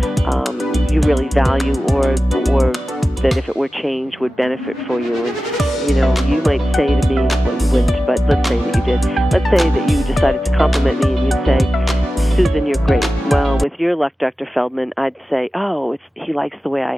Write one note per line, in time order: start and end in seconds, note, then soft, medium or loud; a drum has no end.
0.00 3.28 D3 medium
0.00 1.00 G3 medium
0.00 0.99 B3 medium
0.00 0.38 B3 medium
0.00 0.15 B3 medium
0.00 0.38 D4 medium
0.00 0.14 D4 medium
0.00 0.14 G4 medium
0.00 0.38 G4 medium
0.00 0.14 B4 medium
0.00 0.38 B4 loud
0.00 closed hi-hat medium
0.16 0.39 B1 loud
0.16 0.31 B3 medium
0.16 0.30 D4 medium
0.16 0.30 G4 medium
0.16 0.30 B4 medium
0.16 kick medium
0.16 closed hi-hat medium
0.31 muted clean electric guitar stroke soft
0.31 closed hi-hat soft
0.46 finger snap loud
0.46 closed hi-hat medium
0.59 0.86 B3 medium
0.59 0.86 D4 medium
0.59 0.86 G4 medium
0.59 0.87 B4 loud
0.59 muted clean electric guitar stroke medium
0.59 closed hi-hat medium
0.74 0.85 B1 medium
0.74 0.89 B3 medium
0.74 0.88 D4 medium
0.74 0.87 G4 medium
0.74 0.87 B4 medium
0.74 closed hi-hat medium
0.88 1.21 B1 medium
0.88 muted clean electric guitar stroke soft
0.88 closed hi-hat medium
1.02 3.29 F#3 medium
1.02 3.29 B3 medium
1.02 1.17 B3 medium
1.02 1.29 B3 medium
1.02 1.29 D4 medium
1.02 1.16 D4 medium
1.02 1.29 F#4 medium
1.02 1.16 F#4 medium
1.02 1.29 B4 medium
1.02 1.15 B4 loud
1.02 kick loud
1.02 closed hi-hat medium
1.17 muted clean electric guitar stroke soft
1.17 closed hi-hat medium
1.31 1.74 B1 medium
1.31 muted clean electric guitar stroke soft
1.31 closed hi-hat medium
1.45 1.72 B3 medium
1.45 1.58 B3 soft
1.45 1.72 D4 medium
1.45 1.57 D4 medium
1.45 1.72 F#4 medium
1.45 1.57 F#4 medium
1.45 1.57 B4 medium
1.45 1.72 B4 loud
1.45 kick loud
1.45 closed hi-hat soft
1.59 1.74 B3 medium
1.59 1.73 D4 medium
1.59 1.73 F#4 medium
1.59 1.73 B4 medium
1.59 finger snap loud
1.59 closed hi-hat medium
1.74 muted clean electric guitar stroke soft
1.74 closed hi-hat medium
1.88 2.32 B1 medium
1.88 2.15 B3 medium
1.88 2.15 D4 medium
1.88 2.15 F#4 medium
1.88 2.15 D5 loud
1.88 muted clean electric guitar stroke soft
1.88 kick loud
1.88 closed hi-hat medium
2.03 2.15 B3 soft
2.03 2.15 D4 medium
2.03 2.14 F#4 medium
2.03 2.14 B4 medium
2.03 closed hi-hat medium
2.17 muted clean electric guitar stroke soft
2.17 closed hi-hat medium
2.31 2.67 B3 medium
2.31 2.43 B3 medium
2.31 2.67 D4 medium
2.31 2.43 D4 medium
2.31 2.67 F#4 medium
2.31 2.43 F#4 medium
2.31 2.43 B4 medium
2.31 2.67 B4 loud
2.31 closed hi-hat medium
2.45 2.67 B1 loud
2.45 2.60 B3 medium
2.45 2.59 D4 medium
2.45 2.59 F#4 medium
2.45 2.58 B4 medium
2.45 closed hi-hat medium
2.60 muted clean electric guitar stroke soft
2.60 closed hi-hat medium
2.74 2.89 B3 medium
2.74 2.88 D4 medium
2.74 2.87 F#4 medium
2.74 2.87 B4 medium
2.74 finger snap loud
2.74 closed hi-hat medium
2.88 3.15 B3 medium
2.88 3.15 D4 medium
2.88 3.15 F#4 medium
2.88 3.15 A4 medium
2.88 muted clean electric guitar stroke soft
2.88 closed hi-hat medium
3.03 3.13 B1 loud
3.03 muted clean electric guitar stroke soft
3.03 kick loud
3.03 closed hi-hat medium
3.17 3.28 B1 loud
3.17 3.29 B3 medium
3.17 3.29 D4 medium
3.17 3.29 F#4 medium
3.17 3.28 B4 medium
3.17 closed hi-hat medium
3.31 kick loud
3.31 snare medium
3.31 riser medium
5.59 12.41 D3 medium
5.59 7.86 F#3 medium
5.59 12.41 B3 loud
5.59 5.74 B3 medium
5.59 5.86 B3 medium
5.59 5.86 D4 medium
5.59 5.74 D4 medium
5.59 5.86 F#4 medium
5.59 5.73 F#4 medium
5.59 5.86 B4 medium
5.59 5.73 B4 loud
5.59 5.69 D5 loud
5.59 5.86 D5 medium
5.59 kick loud
5.59 closed hi-hat medium
5.59 crash loud
5.74 muted clean electric guitar stroke medium
5.88 6.31 B1 loud
5.88 muted clean electric guitar stroke soft
5.88 closed hi-hat medium
6.02 6.20 B3 medium
6.02 6.15 B3 medium
6.02 6.20 D4 medium
6.02 6.15 D4 medium
6.02 6.20 F#4 medium
6.02 6.14 F#4 medium
6.02 6.14 B4 medium
6.02 6.20 B4 medium
6.02 6.20 C#5 medium
6.02 6.12 E5 medium
6.17 6.32 B3 medium
6.17 6.31 D4 medium
6.17 6.30 F#4 medium
6.17 6.30 B4 loud
6.17 snare loud
6.17 clap loud
6.17 closed hi-hat medium
6.31 6.58 B3 medium
6.31 6.58 D4 medium
6.31 6.58 F#4 medium
6.31 6.58 B4 medium
6.31 6.58 C#5 medium
6.31 muted clean electric guitar stroke medium
6.45 6.78 B1 loud
6.45 6.65 D5 medium
6.45 muted clean electric guitar stroke soft
6.45 kick loud
6.45 closed hi-hat medium
6.59 6.72 B3 medium
6.59 6.72 D4 medium
6.59 6.71 F#4 medium
6.59 6.71 B4 medium
6.74 7.00 B3 medium
6.74 7.00 D4 medium
6.74 7.01 F#4 medium
6.74 7.01 B4 medium
6.74 7.01 D5 medium
6.74 6.84 F#5 medium
6.74 closed hi-hat loud
6.88 6.99 B1 loud
6.88 7.00 B3 medium
6.88 7.00 D4 medium
6.88 7.00 F#4 medium
6.88 7.00 B4 medium
7.02 7.46 B1 loud
7.02 7.17 B3 medium
7.02 7.16 D4 medium
7.02 7.16 F#4 medium
7.02 7.15 B4 medium
7.02 kick medium
7.02 closed hi-hat medium
7.16 7.34 B3 medium
7.16 7.34 D4 medium
7.16 7.35 F#4 medium
7.16 7.35 B4 medium
7.16 7.35 D5 medium
7.16 7.36 E5 medium
7.16 muted clean electric guitar stroke medium
7.31 7.46 B3 medium
7.31 7.45 D4 medium
7.31 7.44 F#4 medium
7.31 7.44 B4 medium
7.31 snare medium
7.31 clap loud
7.31 closed hi-hat loud
7.45 7.72 B3 medium
7.45 7.72 D4 medium
7.45 7.72 F#4 medium
7.45 7.72 B4 medium
7.45 7.72 D5 medium
7.45 muted clean electric guitar stroke soft
7.59 8.03 A1 loud
7.59 muted clean electric guitar stroke soft
7.59 open hi-hat medium
7.74 7.86 B3 medium
7.74 7.86 D4 medium
7.74 7.86 F#4 medium
7.74 7.86 B4 medium
7.88 10.15 G3 medium
7.88 8.15 B3 medium
7.88 8.03 B3 medium
7.88 8.15 D4 medium
7.88 8.02 D4 medium
7.88 8.15 G4 medium
7.88 8.02 G4 loud
7.88 8.15 B4 medium
7.88 8.01 B4 loud
7.88 7.98 D5 loud
7.88 8.15 D5 medium
7.88 kick loud
7.88 closed hi-hat medium
8.02 muted clean electric guitar stroke soft
8.17 8.60 B1 medium
8.17 muted clean electric guitar stroke soft
8.17 closed hi-hat medium
8.31 8.49 B3 medium
8.31 8.43 B3 medium
8.31 8.49 D4 medium
8.31 8.43 D4 medium
8.31 8.49 G4 medium
8.31 8.43 G4 medium
8.31 8.43 B4 medium
8.31 8.49 B4 medium
8.31 8.49 D5 medium
8.31 8.41 F#5 medium
8.31 kick loud
8.45 8.60 B3 medium
8.45 8.59 D4 medium
8.45 8.59 G4 loud
8.45 8.58 B4 medium
8.45 snare loud
8.45 clap loud
8.45 closed hi-hat medium
8.59 8.86 B3 medium
8.59 8.86 D4 medium
8.59 8.86 G4 medium
8.59 8.86 B4 medium
8.59 8.86 D5 medium
8.59 muted clean electric guitar stroke medium
8.74 9.06 B1 loud
8.74 8.93 G5 medium
8.74 muted clean electric guitar stroke soft
8.74 kick loud
8.74 closed hi-hat medium
8.88 9.00 B3 medium
8.88 9.00 D4 medium
8.88 9.00 G4 medium
8.88 9.00 B4 medium
9.02 9.29 B3 medium
9.02 9.29 D4 medium
9.02 9.29 G4 medium
9.02 9.29 B4 medium
9.02 9.29 D5 medium
9.02 muted clean electric guitar stroke soft
9.02 closed hi-hat loud
9.16 9.28 B1 loud
9.16 9.29 B3 medium
9.16 9.29 D4 medium
9.16 9.29 G4 medium
9.16 9.28 B4 medium
9.16 9.26 G5 medium
9.31 9.74 B1 loud
9.31 9.46 B3 loud
9.31 9.45 D4 medium
9.31 9.45 G4 loud
9.31 9.44 B4 medium
9.31 kick loud
9.31 closed hi-hat medium
9.45 9.63 B3 medium
9.45 9.63 D4 medium
9.45 9.63 G4 medium
9.45 9.63 B4 medium
9.45 9.63 D5 medium
9.45 9.55 A5 medium
9.45 muted clean electric guitar stroke soft
9.59 10.00 G5 medium
9.59 snare medium
9.59 clap loud
9.59 closed hi-hat loud
9.74 10.00 B3 medium
9.74 10.00 D4 medium
9.74 10.00 G4 medium
9.74 10.01 B4 medium
9.74 10.01 D5 medium
9.74 muted clean electric guitar stroke medium
9.88 10.32 E1 loud
9.88 10.03 B3 medium
9.88 10.02 D4 medium
9.88 10.02 G4 medium
9.88 10.01 B4 loud
9.88 kick loud
9.88 open hi-hat medium
10.03 muted clean electric guitar stroke soft
10.16 12.43 F#3 medium
10.16 10.43 B3 medium
10.16 10.32 B3 loud
10.16 10.43 D4 medium
10.16 10.31 D4 medium
10.16 10.43 F#4 medium
10.16 10.30 F#4 loud
10.16 10.44 B4 medium
10.16 10.30 B4 loud
10.16 10.26 D5 loud
10.16 10.44 D5 medium
10.16 kick loud
10.16 closed hi-hat medium
10.31 muted clean electric guitar stroke medium
10.45 10.89 B1 loud
10.45 muted clean electric guitar stroke soft
10.45 closed hi-hat medium
10.59 10.77 B3 medium
10.59 10.72 B3 medium
10.59 10.77 D4 medium
10.59 10.72 D4 medium
10.59 10.71 F#4 medium
10.59 10.77 F#4 medium
10.59 10.71 B4 medium
10.59 10.77 B4 medium
10.59 10.78 D5 medium
10.59 10.69 E5 medium
10.74 10.89 B3 medium
10.74 10.88 D4 loud
10.74 10.87 F#4 loud
10.74 10.87 B4 loud
10.74 snare loud
10.74 clap loud
10.74 closed hi-hat medium
10.88 11.15 B3 medium
10.88 11.15 D4 medium
10.88 11.15 F#4 medium
10.88 11.15 B4 medium
10.88 11.15 D5 medium
10.88 muted clean electric guitar stroke medium
11.02 11.35 B1 loud
11.02 11.22 D5 medium
11.02 muted clean electric guitar stroke soft
11.02 kick loud
11.02 closed hi-hat medium
11.17 11.29 B3 medium
11.17 11.29 D4 medium
11.17 11.29 F#4 medium
11.17 11.28 B4 medium
11.31 11.58 B3 medium
11.31 11.58 D4 medium
11.31 11.58 F#4 medium
11.31 11.58 B4 medium
11.31 11.58 D5 medium
11.31 11.41 F#5 medium
11.31 muted clean electric guitar stroke soft
11.31 closed hi-hat loud
11.45 11.56 B1 loud
11.45 11.58 B3 medium
11.45 11.57 D4 medium
11.45 11.57 F#4 medium
11.45 11.57 B4 medium
11.60 12.03 B1 loud
11.60 11.74 B3 medium
11.60 11.74 D4 medium
11.60 11.73 F#4 medium
11.60 11.73 B4 loud
11.60 kick loud
11.60 closed hi-hat medium
11.74 11.92 B3 medium
11.74 11.92 D4 medium
11.74 11.92 F#4 medium
11.74 11.92 B4 medium
11.74 11.92 D5 medium
11.74 11.93 E5 medium
11.74 muted clean electric guitar stroke medium
11.88 12.03 B3 loud
11.88 12.02 D4 loud
11.88 12.02 F#4 medium
11.88 12.01 B4 loud
11.88 snare medium
11.88 clap loud
11.88 closed hi-hat medium
12.02 12.29 B3 medium
12.02 12.29 D4 medium
12.02 12.29 F#4 medium
12.02 12.29 B4 medium
12.02 12.29 D5 medium
12.02 muted clean electric guitar stroke medium
12.17 12.60 A1 loud
12.17 muted clean electric guitar stroke soft
12.17 open hi-hat medium
12.31 12.43 B3 medium
12.31 12.43 D4 medium
12.31 12.43 F#4 medium
12.31 12.43 B4 medium
12.45 13.63 C#3 medium
12.45 13.63 E3 medium
12.45 13.63 G3 medium
12.45 12.60 A3 medium
12.45 13.63 A3 medium
12.45 12.72 C#4 medium
12.45 12.72 E4 medium
12.45 12.59 E4 medium
12.45 13.63 E4 loud
12.45 12.72 G4 medium
12.45 12.59 G4 loud
12.45 12.72 A4 medium
12.45 12.55 C#5 loud
12.45 12.72 C#5 medium
12.45 12.58 C#5 medium
12.45 kick loud
12.45 closed hi-hat medium
12.59 muted clean electric guitar stroke soft
12.74 13.17 A1 medium
12.74 muted clean electric guitar stroke soft
12.74 closed hi-hat medium
12.88 13.00 A3 medium
12.88 13.06 C#4 medium
12.88 13.06 E4 medium
12.88 13.00 E4 medium
12.88 13.00 G4 medium
12.88 13.06 G4 medium
12.88 13.06 A4 medium
12.88 13.00 C#5 medium
12.88 13.06 C#5 medium
12.88 12.98 F#5 medium
12.88 kick loud
13.02 13.17 A3 medium
13.02 13.16 E4 medium
13.02 13.16 G4 medium
13.02 13.15 C#5 loud
13.02 snare loud
13.02 clap loud
13.02 closed hi-hat medium
13.16 13.43 C#4 medium
13.16 13.43 E4 medium
13.16 13.43 G4 medium
13.16 13.43 A4 medium
13.16 13.43 C#5 medium
13.16 muted clean electric guitar stroke soft
13.30 13.63 A1 loud
13.30 13.50 G5 medium
13.30 muted clean electric guitar stroke soft
13.30 kick loud
13.30 closed hi-hat medium
13.45 13.57 A3 medium
13.45 13.57 E4 medium
13.45 13.57 G4 medium
13.45 13.57 C#5 medium
13.59 13.63 C#4 medium
13.59 13.63 E4 medium
13.59 13.63 G4 medium
13.59 13.63 A4 medium
13.59 13.63 C#5 medium
13.59 muted clean electric guitar stroke soft
13.59 closed hi-hat loud